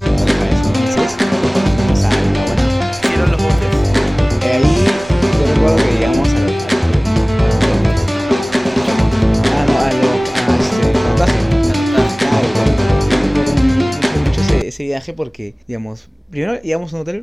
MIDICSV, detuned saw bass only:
0, 0, Header, 1, 2, 480
1, 0, Start_track
1, 0, Tempo, 458015
1, 1745, Time_signature, 4, 2, 24, 8
1, 15320, End_track
2, 0, Start_track
2, 0, Title_t, "Detuned saw bass"
2, 0, Program_c, 0, 39
2, 62, Note_on_c, 0, 31, 85
2, 604, Note_off_c, 0, 31, 0
2, 665, Note_on_c, 0, 26, 86
2, 746, Note_off_c, 0, 26, 0
2, 1739, Note_on_c, 0, 31, 95
2, 1826, Note_off_c, 0, 31, 0
2, 1977, Note_on_c, 0, 31, 87
2, 2522, Note_off_c, 0, 31, 0
2, 2585, Note_on_c, 0, 26, 90
2, 2666, Note_off_c, 0, 26, 0
2, 3306, Note_on_c, 0, 38, 81
2, 3387, Note_off_c, 0, 38, 0
2, 3664, Note_on_c, 0, 31, 99
2, 3749, Note_off_c, 0, 31, 0
2, 3905, Note_on_c, 0, 31, 87
2, 4446, Note_off_c, 0, 31, 0
2, 4508, Note_on_c, 0, 26, 88
2, 4588, Note_off_c, 0, 26, 0
2, 4854, Note_on_c, 0, 38, 103
2, 4944, Note_off_c, 0, 38, 0
2, 4987, Note_on_c, 0, 29, 99
2, 5067, Note_off_c, 0, 29, 0
2, 5584, Note_on_c, 0, 33, 100
2, 5669, Note_off_c, 0, 33, 0
2, 5825, Note_on_c, 0, 33, 88
2, 6365, Note_off_c, 0, 33, 0
2, 6427, Note_on_c, 0, 28, 90
2, 6507, Note_off_c, 0, 28, 0
2, 7149, Note_on_c, 0, 40, 83
2, 7228, Note_off_c, 0, 40, 0
2, 7502, Note_on_c, 0, 33, 99
2, 7588, Note_off_c, 0, 33, 0
2, 7743, Note_on_c, 0, 33, 87
2, 8285, Note_off_c, 0, 33, 0
2, 8344, Note_on_c, 0, 28, 86
2, 8426, Note_off_c, 0, 28, 0
2, 9422, Note_on_c, 0, 33, 99
2, 9508, Note_off_c, 0, 33, 0
2, 9664, Note_on_c, 0, 33, 87
2, 10205, Note_off_c, 0, 33, 0
2, 10270, Note_on_c, 0, 28, 88
2, 10348, Note_off_c, 0, 28, 0
2, 10990, Note_on_c, 0, 40, 80
2, 11068, Note_off_c, 0, 40, 0
2, 11349, Note_on_c, 0, 33, 98
2, 11431, Note_off_c, 0, 33, 0
2, 11584, Note_on_c, 0, 33, 89
2, 12125, Note_off_c, 0, 33, 0
2, 12191, Note_on_c, 0, 28, 89
2, 12269, Note_off_c, 0, 28, 0
2, 12545, Note_on_c, 0, 33, 94
2, 12629, Note_off_c, 0, 33, 0
2, 12907, Note_on_c, 0, 45, 89
2, 12987, Note_off_c, 0, 45, 0
2, 13149, Note_on_c, 0, 45, 86
2, 13228, Note_off_c, 0, 45, 0
2, 13263, Note_on_c, 0, 31, 98
2, 13348, Note_off_c, 0, 31, 0
2, 13509, Note_on_c, 0, 31, 88
2, 14048, Note_off_c, 0, 31, 0
2, 14108, Note_on_c, 0, 26, 87
2, 14188, Note_off_c, 0, 26, 0
2, 14828, Note_on_c, 0, 38, 83
2, 14907, Note_off_c, 0, 38, 0
2, 15187, Note_on_c, 0, 31, 100
2, 15270, Note_off_c, 0, 31, 0
2, 15320, End_track
0, 0, End_of_file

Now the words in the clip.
su pareja de ese ¿A dónde? entonces. Nos fuimos a Lunaguaná. ¿Hicieron los botes? Eh, ahí Yo recuerdo que llegamos al, al hotel, a un hotel. Tiene un nombre, ¿no? Le he dicho botes, pero. Ah, no, a los, a este, canotaje. Canotaje. Claro, claro, claro. Yo recuerdo mu- mucho, mucho ese, ese viaje porque, digamos, primero llegamos a un hotel